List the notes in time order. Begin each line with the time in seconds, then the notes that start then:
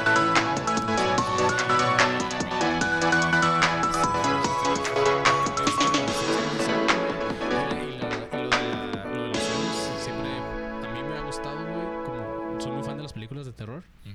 0.06 A1 A3 E4 B4 C#5 A5 F#6
0.16 A1 A3 E4 B4 C#5 B5 E6, closed hi-hat
0.36 A1 A3 E4 B4 C#5 G#5, clap, closed hi-hat
0.57 A1 A3 E4 B4 C#5 A5, kick, closed hi-hat
0.67 A1 A3 E4 B4 C#5 G#5 E6, closed hi-hat
0.77 kick, closed hi-hat
0.88 A2 A3 E4 B4 C#5 G#5
0.97 B1 B3 F#4 C#5 D5 G#5, closed hi-hat
1.18 B1 B3 F#4 C#5 D5 A5 C#6, kick, closed hi-hat, ride
1.38 B1 B3 F#4 C#5 D5 A5, closed hi-hat
1.49 B1 F#4 C#5 D5 C#6 F#6, kick, closed hi-hat
1.59 clap, closed hi-hat
1.69 B1 B3 F#4 C#5 D5 B5 E6
1.79 B1 B3 F#4 C#5 D5 C#6, closed hi-hat
1.99 B1 B3 F#4 C#5 D5 A5, clap, closed hi-hat
2.20 B1 B3 F#4 C#5 D5 B5, kick, closed hi-hat
2.31 B1 B3 F#4 C#5 D5 A5, closed hi-hat
2.40 kick, closed hi-hat
2.51 B1 B3 F#4 C#5 D5 A5
2.61 E2 E3 E4 D5 F#5 G#5, closed hi-hat
2.81 E2 E3 E4 D5 F#5 G#5 F#6, kick, closed hi-hat, ride
2.92 F#6
3.01 E2 E3 E4 D5 F#5 G#5, closed hi-hat
3.12 E2 E3 E4 D5 F#5 C#6 F#6, closed hi-hat
3.22 closed hi-hat
3.33 E2 E3 E4 D5 F#5 B5 F#6
3.42 E2 E3 E4 D5 F#5 C#6 E6, closed hi-hat
3.63 E2 E3 E4 D5 F#5 G#5, clap, closed hi-hat
3.83 E2 E3 E4 D5 F#5 B5 E6, kick, closed hi-hat
3.94 E2 E3 E4 D5 F#5 G#5 E6, closed hi-hat
4.04 B5, kick, closed hi-hat
4.14 E2 E3 E4 D5 F#5 G#5
4.24 C#2 C#4 G#4 B4 E5 B5, closed hi-hat
4.44 C#2 C#4 G#4 B4 E5 B5 C#6, kick, closed hi-hat, ride
4.65 C#2 C#4 G#4 B4 E5 C#6, closed hi-hat
4.75 C#2 C#4 G#4 B4 E5 C#6, kick, closed hi-hat
4.85 clap, closed hi-hat
4.96 C#2 C#4 G#4 B4 E5 C#6
5.05 C#2 C#4 G#4 B4 E5 C#6, closed hi-hat
5.26 C#2 C#4 G#4 B4 E5 C#6, clap, closed hi-hat
5.46 C#2 C#4 G#4 B4 E5 C#6, kick, closed hi-hat
5.57 E6, closed hi-hat
5.67 C#6, kick, snare, closed hi-hat
5.77 C#2 C#4 G#4 B4 E5 C#6, snare
5.87 C#6, kick, closed hi-hat
5.94 C#2 C#4 G#4 B4 E5 C#6, snare
6.07 A1 A3 C#4 E4 G#4 B4 C#5 G#5, kick, crash, downlifter
6.28 A1 A3 E4 B4 C#5 G#5
6.38 A1 A3 C#4 E4 G#4 B4 C#5 B5, kick
6.59 A1 A3 E4 B4 C#5 A5
6.68 A1 A3 C#4 E4 G#4 B4 C#5 B5
6.88 A1 A3 C#4 E4 G#4 B4 C#5 G#5, finger snap, clap
7.09 A1 A3 C#4 E4 G#4 B4 C#5 A5, kick
7.20 A2 A3 E4 B4 C#5 G#5
7.30 kick
7.40 A1 A3 B3 D4 E4 F#4 A4 B4 C#5 D5 G#5
7.50 B1 B3 F#4 C#5 D5 G#5
7.70 B3 D4 F#4 A4 D5, kick
8.01 B3 D4 F#4 A4 D5, kick
8.12 clap
8.31 B3 D4 F#4 A4 D5
8.51 B3 D4 F#4 A4 D5, finger snap, clap
8.72 B3 D4 F#4 A4 D5, kick
8.93 kick
9.03 B3 D4 F#4 A4 D5
9.31 A1 A3 C#4 E4 B4 C#5 G#5, kick, crash, impact
9.36 G#4 C#5